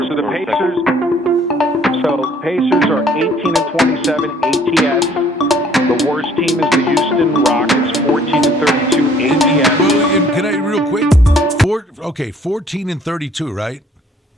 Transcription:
0.14 D4
0.28 high woodblock
0.53 cowbell
0.63 F4
0.77 low bongo
0.87 C4, clap, high woodblock
1.01 F4
1.12 low bongo
1.26 F4
1.50 D4, high woodblock
1.60 D5, cowbell
1.75 low bongo
1.85 C4, clap
2.09 D4, high woodblock
2.23 high woodblock
2.58 C4
2.72 D4, cowbell, low bongo, high woodblock
2.82 A3, clap
2.97 D5
3.07 cowbell
3.21 A4
3.31 riser, low bongo
3.45 D2 D4, high woodblock
3.56 D5, open hi-hat, cowbell
3.80 D2 C4, clap, low bongo, high woodblock
4.04 D2 D4, open hi-hat
4.19 D2, low bongo, high woodblock
4.43 cowbell, high woodblock
4.53 D2 F4, open hi-hat
4.67 F2, low bongo
4.78 C4, clap
4.92 F4
5.02 D2, open hi-hat, low bongo, high woodblock
5.16 F4
5.41 D2 D4, high woodblock
5.51 D5, open hi-hat, cowbell, low bongo
5.65 high woodblock
5.75 D2 C4, clap
5.89 low bongo
5.99 D2 D4, open hi-hat
6.14 D2
6.24 high woodblock
6.38 low bongo
6.48 D2 F4, open hi-hat
6.62 F2, cowbell
6.73 C4, clap, low bongo
6.87 F4, high woodblock
6.97 D2, open hi-hat, cowbell
7.11 F4
7.21 low bongo
7.36 D2 D4, high woodblock
7.46 D5, open hi-hat, cowbell, high woodblock
7.60 low bongo
7.70 D2 C4, clap
7.95 D2 D4, open hi-hat
8.09 D2, low bongo, high woodblock
8.33 D4, cowbell
8.43 D2 D5, open hi-hat, low bongo
8.58 F2
8.68 C4, clap, high woodblock
8.92 D2 D4, open hi-hat, low bongo
9.31 D2 D4, low bongo, high woodblock
9.41 D5, open hi-hat, cowbell
9.65 D2, clap
9.80 D4, low bongo
9.90 D2 D5, open hi-hat, high woodblock
10.04 D2, high woodblock
10.28 D4
10.53 D4
10.77 D4
11.02 D4
11.12 kick, low bongo, cabasa
11.26 D2 D4, cabasa, high woodblock
11.36 D5, open hi-hat, cowbell, low bongo
11.50 cabasa
11.60 D2 C4, kick, clap, cabasa, high woodblock

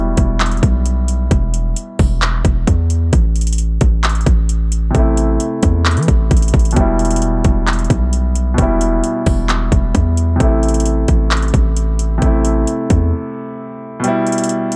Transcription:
Already playing: E1 B2 G3 E4
0.17 E1, kick, closed hi-hat
0.40 clap, closed hi-hat
0.46 closed hi-hat
0.52 closed hi-hat
0.57 closed hi-hat
0.63 B1, kick, closed hi-hat
0.86 closed hi-hat
1.08 closed hi-hat
1.31 E1, kick, closed hi-hat
1.54 closed hi-hat
1.76 closed hi-hat
1.99 E1, kick, open hi-hat
2.22 clap, closed hi-hat
2.45 E1, kick, closed hi-hat
2.67 E2, kick, closed hi-hat
2.90 closed hi-hat
3.13 A1, kick, closed hi-hat
3.36 closed hi-hat
3.41 closed hi-hat
3.47 closed hi-hat
3.53 closed hi-hat
3.58 closed hi-hat
3.81 A1, kick, closed hi-hat
4.04 clap, closed hi-hat
4.09 closed hi-hat
4.15 closed hi-hat
4.21 closed hi-hat
4.26 A1, kick, closed hi-hat
4.49 closed hi-hat
4.72 closed hi-hat
4.91 C3, closed hi-hat
4.95 A1 A3, kick
4.99 E4
5.17 closed hi-hat
5.40 closed hi-hat
5.63 E2, kick, closed hi-hat
5.86 clap, closed hi-hat
5.91 closed hi-hat
5.97 E3, closed hi-hat
6.03 closed hi-hat
6.08 A1, kick, closed hi-hat
6.31 A1, kick, closed hi-hat
6.37 closed hi-hat
6.42 closed hi-hat
6.48 closed hi-hat
6.54 A1, kick, closed hi-hat
6.59 closed hi-hat
6.65 closed hi-hat
6.71 B2, closed hi-hat
6.76 E1 G3, kick, closed hi-hat
6.80 E4
6.99 closed hi-hat
7.05 closed hi-hat
7.11 closed hi-hat
7.16 closed hi-hat
7.22 closed hi-hat
7.44 E1, kick, closed hi-hat
7.67 clap, closed hi-hat
7.73 closed hi-hat
7.79 closed hi-hat
7.84 closed hi-hat
7.90 B1, kick, closed hi-hat
8.13 closed hi-hat
8.35 closed hi-hat
8.54 B2, closed hi-hat
8.58 E1 G3 E4, kick
8.81 closed hi-hat
9.04 closed hi-hat
9.26 E1, kick, open hi-hat
9.49 clap, closed hi-hat
9.72 E1, kick, closed hi-hat
9.95 E2, kick, closed hi-hat
10.17 closed hi-hat
10.36 C3
10.40 A1 A3 E4, kick, closed hi-hat
10.63 closed hi-hat
10.69 closed hi-hat
10.74 closed hi-hat
10.80 closed hi-hat
10.86 closed hi-hat
11.08 A1, kick, closed hi-hat
11.31 clap, closed hi-hat
11.37 closed hi-hat
11.42 closed hi-hat
11.48 closed hi-hat
11.54 A1, kick, closed hi-hat
11.77 closed hi-hat
11.99 closed hi-hat
12.18 C3 A3
12.22 A1 E4, kick, closed hi-hat
12.45 closed hi-hat
12.67 closed hi-hat
12.90 E2, kick, closed hi-hat
14.00 B2 G3
14.04 E4, closed hi-hat
14.27 closed hi-hat
14.32 closed hi-hat
14.38 closed hi-hat
14.44 closed hi-hat
14.49 closed hi-hat
14.72 closed hi-hat

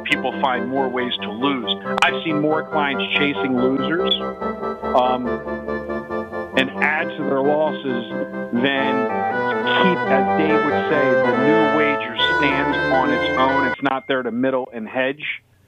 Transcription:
0.09 G2 G3 E4 C5 C6
0.31 G2 G3 E4 C5 C6
0.53 G2 G3 E4 C5 C6
0.75 G2 G3 E4 C5 C6
0.97 G2 G3 G4 D5 B5
1.19 G2 G3 G4 D5 B5
1.41 G2 G3 G4 D5 B5
1.63 G2 G3 G4 D5 B5
1.85 C3 G3 G4 E5 C6
2.07 C3 G3 G4 E5 C6
2.28 C3 G3 G4 E5 C6
2.50 C3 G3 G4 E5 C6
2.71 G2 G3 G4 F5 B5
2.92 G2 G3 G4 F5 B5
3.14 G2 G3 G4 F5 B5
3.34 G2 G3 G4 F5 B5
3.56 C2 G3 G4 E5 C6
3.77 C2 G3 G4 E5 C6
3.98 C2 G3 G4 E5 C6
4.19 C2 G3 G4 E5 C6
4.40 C#2 A3 G4 E5 A5
4.61 C#2 A3 G4 E5 A5
4.82 C#2 A3 G4 E5 A5
5.03 C#2 A3 G4 E5 A5
5.24 D2 A3 F4 D5 A5
5.45 D2 A3 F4 D5 A5
5.66 D2 A3 F4 D5 A5
5.88 D2 A3 F4 D5 A5
6.09 F2 A3 F4 D5 A5
6.31 F2 A3 F4 D5 A5
6.53 G2 G3 F4 D5 B5
6.74 G2 G3 F4 D5 B5
6.97 C3 G3 E4 C5 C6
7.19 C3 G3 E4 C5 C6
7.42 C3 G3 E4 C5 C6
7.64 C3 G3 E4 C5 C6
7.87 C3 G3 E4 C5 C6
8.10 C3 G3 E4 C5 C6
8.31 C3 G3 E4 C5 C6
8.55 C3 G3 E4 C5 C6
8.76 A2 A3 A4 A5
9.09 G2 G3 G4 G5
9.30 B2 B3 B4 B5
9.52 A2 A3 A4 A5
9.62 B2 B3 B4 B5
9.95 B2 B3 B4 B5
10.05 G2 G3 G4 G5
10.26 G2 G3 G4 G5
10.49 A2 A3 A4 A5
10.69 G2 G3 G4 G5
10.91 C3 C4 C5 C6
11.23 B2 B3 B4 B5
11.33 A2 A3 A4 A5
12.18 D2 D3 D4 B4 B5
12.29 F3 F4
12.40 D3 D4
12.51 F3 F4 A4 A5
12.60 D3 D4
12.71 F3 F4 C5 C6
12.83 D3 D4
12.93 F3 F4 B4 B5
13.03 F2 D3 D4 C5 C6
13.15 F3 F4
13.25 D3 D4
13.36 F3 F4 D5 D6
13.46 D3 D4 B4 B5
13.57 F3 F4
13.68 D3 D4

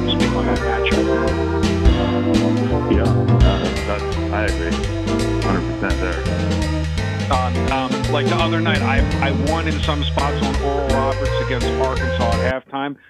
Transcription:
Already playing: G1 B3 D4
0.07 F3 B3 D4 E4
0.19 B1 D4 F4, kick, snare, hi-hat pedal, ride
0.24 B4
0.42 G3 A#3 E4
0.56 C2, kick, ride
0.60 G4 A#4 D5
0.91 D2, kick, snare, hi-hat pedal, ride
0.95 E4 G4 C5
1.14 G3 A#3 E4
1.26 E2 E4 G4, kick, ride
1.31 A#4
1.62 F2, kick, snare, hi-hat pedal, ride
1.67 G4
1.85 B3 D4, kick, crash
1.90 F4
1.98 G2 F3 B3 D4
2.24 B3 E4
2.33 A2, kick, snare, hi-hat pedal, ride
2.57 ride
2.61 G4
2.69 B2 D4 F4 A4, floor tom
2.93 B3 D4 G4, floor tom
3.04 G2, hi-hat pedal, mid tom
3.27 G3 A#3 E4, mid tom
3.40 C2 G3 A#3 E4, kick, crash
3.64 snare
3.76 D2, kick, hi-hat pedal, ride
3.99 G4, ride
4.12 E2, kick, ride
4.17 E4
4.47 C2, kick, hi-hat pedal, ride
4.71 G4, snare
4.83 G1, kick, ride
4.89 E4
5.06 G3 A#3 E4, snare
5.19 A1, kick, hi-hat pedal, ride
5.42 G3 A#3 E4 G4, ride
5.54 A#1, kick
5.61 E4
5.77 A#1
5.89 C2, kick, hi-hat pedal, ride
6.12 ride
6.17 G4
6.25 F2 D#3 A3 C4, kick, ride
6.30 D#4
6.38 snare
6.50 snare
6.61 D#2, kick, hi-hat pedal, ride
6.84 ride
6.97 G2 D#3 A3 C4, kick, ride
7.19 snare, ride
7.31 F2, kick, hi-hat pedal, ride
7.54 G3 A#3 E4, ride
7.68 C3, kick, ride
7.90 A4, snare
8.03 A#2, kick, hi-hat pedal, ride
8.09 G4
8.26 F4, snare, ride
8.39 A2, kick, ride
8.45 E4
8.66 G3
8.75 G2, kick, hi-hat pedal, ride
8.80 A#3
8.98 D#3 A3 C4 D4, kick, ride
9.10 F2, kick, ride
9.15 D#4
9.34 A3
9.46 E2 D#3 A3 C4, kick, hi-hat pedal, ride
9.70 snare
9.82 D#2, kick, ride
10.17 D2 D#3 A3 C4, kick, hi-hat pedal, ride
10.22 A4
10.41 snare
10.54 C2, kick, ride
10.59 G4
10.78 A#4
10.87 G1 A#3 E4 G4, kick, hi-hat pedal, ride
10.93 C5
11.12 ride
11.25 A#1 A#4, kick, ride
11.60 D2 A#3 E4 G4, kick, hi-hat pedal, ride
11.84 A#4, ride
11.96 E2, kick, ride
12.00 C5
12.19 snare
12.32 F2, kick, hi-hat pedal, ride
12.36 A#4

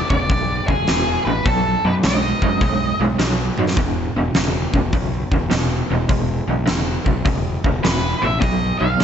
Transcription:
0.10 E1 E2 C#3 D5, kick
0.30 B1 E2 C#3, kick, open hi-hat
0.68 E1 E2 C#3 G#4, kick
0.87 E1 E2 B2, snare, open hi-hat
1.25 A1 E2 B2 B4
1.46 B1 B2 F#3 A4, kick, open hi-hat
1.84 F#2 B2 F#3 B4
2.03 B1 B2 G#3 D#5, snare, open hi-hat
2.42 F#2 B2 G#3, kick
2.61 B1 B2 G#3, kick, open hi-hat
3.00 B1 B2 G#3
3.19 B1 B2 F#3, snare, open hi-hat
3.58 F#2 B2 F#3, high tom
3.67 snare
3.77 E1 E2 B2, kick, open hi-hat
4.16 E1 E2 B2
4.34 E1 E2 C#3, snare, open hi-hat
4.73 E1 E2 C#3, kick
4.93 B1 E2 C#3, kick, open hi-hat
5.32 E1 E2 C#3, kick
5.51 E1 E2 B2, snare, open hi-hat
5.90 E1 E2 B2
6.09 E1 E2 B2, kick, open hi-hat
6.48 B1 E2 B2
6.66 E1 E2 C#3, snare, open hi-hat
7.05 B1 E2 C#3, kick
7.25 E1 E2 C#3, kick, open hi-hat
7.64 E1 E2 C#3, kick
7.83 E1 E2 B2 B4, snare, open hi-hat
8.22 A1 E2 B2 E5
8.40 B1 B2 F#3 D#5, kick, open hi-hat
8.79 B1 B2 F#3 F5
9.00 B1 B2 G#3, snare, open hi-hat

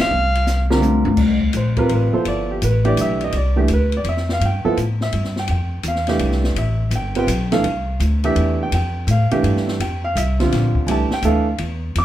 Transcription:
0.01 F5
0.11 C2
0.35 ride
0.47 snare, hi-hat pedal
0.70 D3 G3 C4 F4 A#4, snare
0.82 hi-hat pedal, high tom
1.05 G2, high tom
1.17 C2, kick, crash
1.41 kick
1.53 A#1 C5, hi-hat pedal, ride
1.77 G3 C4 F4 A#4 B4, kick, ride
1.89 A1 B4, ride
2.13 F3 B3 E4 A4 C5, muted upright bass stroke
2.25 G1 D5, ride
2.51 G4
2.62 A1 B4, hi-hat pedal, ride
2.84 E3 A3 D4 G4 D5, ride
2.97 B1, hi-hat pedal, ride
3.01 E5
3.21 D#5, ride
3.32 C2, ride
3.37 D5
3.56 E3 A3 D4 G4
3.61 G4
3.68 D2, hi-hat pedal, ride
3.73 B4
3.92 ride
3.97 D5
4.04 F2, ride
4.09 E5
4.17 snare
4.29 F5, snare
4.40 G2, ride
4.46 G5
4.64 F3 B3 E4 A4, muted upright bass stroke
4.77 A2, hi-hat pedal, ride
5.01 E5, snare
5.12 G2, ride
5.24 snare
5.36 G5, snare
5.48 F2 G5, ride
5.83 E2, hi-hat pedal, ride
5.88 F5
5.95 snare
6.07 E3 A3 D4 G4, snare, ride
6.19 C2, ride
6.31 snare
6.44 snare
6.55 A1 E5, ride
6.91 G1, hi-hat pedal, ride
6.95 G5
7.15 G3 C4 F4 B4 G5, ride
7.27 B1, hi-hat pedal, ride
7.52 E3 A3 D4 A4 F5, snare, ride
7.63 C2, ride
8.00 D2, hi-hat pedal, ride
8.24 E3 A3 D4 G4 E5, ride
8.35 E2, ride
8.63 G5
8.72 F2 G5, ride
9.07 A2, hi-hat pedal, ride
9.11 F5
9.31 E3 A3 D4 G4, muted upright bass stroke, ride
9.43 G2, ride
9.57 snare
9.68 snare
9.79 F2 G5, ride
10.04 F5
10.15 C2 E5, hi-hat pedal, ride
10.40 D3 G3 C4 F4, snare, ride
10.52 A#1, snare, ride
10.75 muted upright bass stroke, kick
10.87 C2 E3 A3 D4 G4 G#5, ride
10.91 A5
11.11 G5, snare
11.22 D2 E3 A3 D4 A4 F5, hi-hat pedal, ride
11.58 E2, ride
11.95 F2 D6, ride

